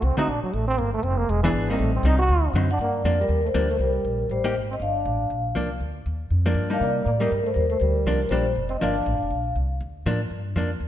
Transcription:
0.02 C2 C4
0.17 D3 A3 C4 D#4 F#4, muted upright bass stroke
0.27 A#1 D4
0.43 F#3, muted upright bass stroke
0.54 A1 A3
0.68 C4
0.78 G1 A#3
0.94 A3
1.03 F1 C4
1.18 A#3
1.29 E1 G#3
1.43 E3 B3 D4 G#4
1.53 G#1
1.69 G3 A#3 C4 D#4
1.79 A1 A3
1.95 C4
2.03 C2 G3 C4 D#4
2.19 F#4
2.29 D2
2.53 F#2 D3 F#3 C4 D#4
2.71 D4 F#5
2.79 G2 A#3 D5
3.04 F2 F3 A#3 D4 D5
3.21 G3 A#4
3.29 D#2
3.44 A3 C5
3.54 D2 F3 G3 A#3 D4 A#4
3.69 A3 C5
3.79 C2 G3 A#4
4.05 A#1
4.29 A1 G3 C5
4.44 A#3 D#4 G4
4.54 G#1
4.71 C4 D#5
4.80 G1 D4 F5
5.06 A1
5.30 A#1
5.55 C2 F3 A#3 D4
5.80 D2
6.06 D#2
6.30 F2
6.46 F3 A#3 D4
6.55 G2
6.70 G3 A#3 D4 D#4 F5
6.80 C3 A#3 D5
7.05 A2 A#3 D5
7.19 G3 A#3 D#4 A#4
7.32 G2
7.43 A3 C5
7.54 D#2 G3 A#4
7.69 A3 C5
7.80 D2 G3 A#4
8.06 C2 F3 A#3 D4
8.29 A#1 F3 G3 A#3 D4 C5
8.56 F1
8.69 C4 D#5
8.80 G1 F3 A#3 D4 F5
9.06 A1
9.14 G1
9.22 F1
9.31 A#1
9.56 C2
9.81 D2
10.06 A2 F3 A#3 D4
10.30 G2
10.56 F2 F3 A#3 D4
10.80 D#2

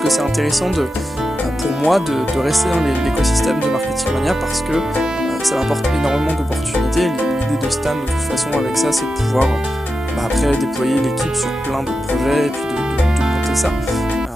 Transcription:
Already playing: E4
0.06 E3 A3 C4 E4, high bongo, maracas
0.28 A2, high bongo, maracas
0.49 E1 G#3 D4, muted nylon-string guitar stroke, high bongo, maracas
0.72 E2 B3, high bongo, maracas
0.94 D2 D3 G#3 B3 D4 E4, high bongo, low bongo, maracas
1.16 B1 D3 G#3 A3 B3 E4, maracas
1.39 A1 E3 G3 B3 C4 E4, cowbell, maracas
1.61 G3 C4 E4, maracas
1.84 E3 G3 A3 C4 E4, cowbell, maracas
2.06 A2 A3, maracas
2.27 D2 D4 F4, muted nylon-string guitar stroke, cowbell, maracas
2.50 A3
2.72 D3 A3 D4 F4, cowbell, maracas
2.95 A3 D4 E4 F4, cowbell, maracas
3.06 A#1
3.17 A1 E3 A3 C4 E4, cowbell, maracas
3.39 A3 C4 E4, cowbell
3.61 E3 A3 C4 E4, cowbell, maracas
3.83 F1, cowbell, maracas
4.05 E1 G#3 D4, muted nylon-string guitar stroke, cowbell, maracas
4.29 B3
4.50 D3 G#3 B3 E4, cowbell, maracas
4.72 D3 G#3 A3 B3 E4, maracas
4.84 G#1
4.94 A1 E3 G3 C4 E4, cowbell, maracas
5.17 G3 C4 E4
5.39 E3 G3 C4 G4, cowbell, maracas
5.62 A2 A3, maracas
5.83 D2 D4 F4, muted nylon-string guitar stroke, cowbell, maracas
6.07 A3
6.29 D3 A3 D4 F4, cowbell, maracas
6.51 A3 D4 E4 F4, cowbell, maracas
6.62 A#1
6.73 A1 E3 A3 C4 E4, cowbell, maracas
6.95 A3 C4 E4, cowbell, maracas
7.18 E3 A3 C4 E4, cowbell, maracas
7.40 A2, cowbell, maracas
7.62 E1 G#3 D4, muted nylon-string guitar stroke, cowbell, maracas
7.85 E2 B3
8.07 D2 D3 G#3 B3 E4, cowbell, maracas
8.30 B1 D3 G#3 A3 B3 E4, maracas
8.51 A1 E3 G3 C4 E4 A4, cowbell, maracas
8.74 G3 C4 E4
8.96 E3 G3 C4 E4 G4, cowbell, maracas
9.19 A2 A3, maracas
9.41 D2 D4 G4, muted nylon-string guitar stroke, cowbell, maracas
9.64 A3, maracas
9.86 D3 A3 D4 F4, cowbell, maracas
10.08 A3 D4 E4 F4, cowbell, maracas
10.20 B1
10.30 A1 E3 A3 C4 E4, cowbell, maracas
10.53 A3 C4 E4, cowbell, maracas
10.76 E3 A3 C4 E4 A4, cowbell, maracas
10.97 B1, cowbell, maracas
11.19 E1 G#3 G#4, muted nylon-string guitar stroke, cowbell, maracas
11.43 B3
11.64 D3 G#3 B3 E4, cowbell, maracas
11.87 D3 G#3 A3 B3 E4, maracas
11.98 G#1
12.09 A1 E3 G3 C4 E4, cowbell, maracas
12.31 G3 C4 E4
12.53 E3 G3 C4 E4 G4, cowbell, maracas
12.76 C#2 A3, maracas
12.98 D2 D4 F4, muted nylon-string guitar stroke, cowbell, maracas
13.21 A3
13.43 D3 A3 D4 F4, cowbell, maracas
13.65 A3 D4 E4 F4, cowbell, maracas
13.76 B1
13.87 A1 E3 A3 C4 E4, cowbell, maracas
14.10 A3 C4 E4, cowbell, maracas

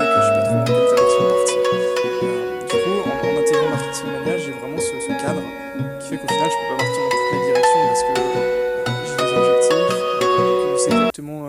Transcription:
Already playing: C#3 A#3 C#4 A#4 E5
0.16 G#2
0.49 A#2
0.66 B2 B4 D#5
0.97 F#4 C#5
1.20 F#3 B4
1.48 B4
1.65 C#5
1.72 F#3
1.96 B4
2.04 F#4
2.21 F#3 F#4
2.70 F#2 A#4 C#5
3.05 C#4
3.23 F#3 A#4
3.53 A#4
3.73 C#3
4.05 C#4
4.25 F#3 A#4
4.77 F#2 A#4
5.09 C#4
5.27 F#3 A#4
5.79 C#3
6.12 C#4
6.28 F#3 A#4 A#5
6.79 B2 B4 B5
7.11 F#4 B5
7.33 F#3 B4
7.55 G#5
7.63 A5
7.83 F#3
8.15 F#4 F#5
8.34 F#3 B4
8.86 B2 B4 F#5
9.18 F#4 D#5
9.36 F#3 B4
9.70 C#5
9.88 F#3 D#5
10.21 F#4 C#5
10.38 F#3 B4
10.88 F#2 F#3 A#3 C#4 A#4 E5

